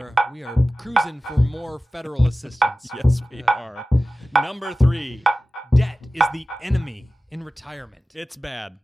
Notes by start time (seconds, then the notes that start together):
0.17 bombo rim
0.56 bombo low
0.96 bombo rim
1.37 bombo low
2.19 bombo low
2.62 bombo rim
3.04 bombo low
3.48 bombo rim
3.92 bombo low
4.36 bombo rim
4.81 bombo low
5.26 bombo rim
5.72 bombo low
6.21 bombo rim
6.70 bombo low